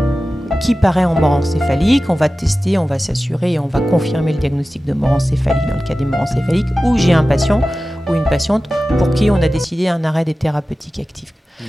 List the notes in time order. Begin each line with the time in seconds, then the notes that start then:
Already playing: C2 E3 A#3 D4 A#4 D5
0.10 A#1
0.31 G1
0.51 D2 E5
1.16 E2 B3 D4 F4 A4 E5
1.61 F5
1.81 F2
2.46 G2
3.10 B2
3.74 A2 F3 B3 D4 A4
4.19 muted upright bass stroke
4.38 E2
5.03 C2 D5
5.50 E5
5.67 A1
6.13 F5
6.31 B1
6.76 G5
6.96 C2 E3 A3 C4 G4
7.31 D#5
7.42 E5
7.60 E2 E5
8.07 D5
8.25 D2 E5
8.71 D5
8.89 C2 E3 B3 C4 F#4
9.35 C5
9.54 B1 B4